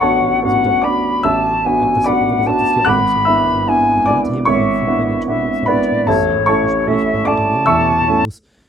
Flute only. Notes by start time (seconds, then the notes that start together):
Already playing: F#5
0.43 F#5
0.84 B5
1.25 A5
1.65 G#5
2.06 F#5
2.46 A5
2.88 B5
3.68 G#5
4.47 E5
5.27 E5
5.67 D5
6.08 C#5
6.87 E5
7.27 A5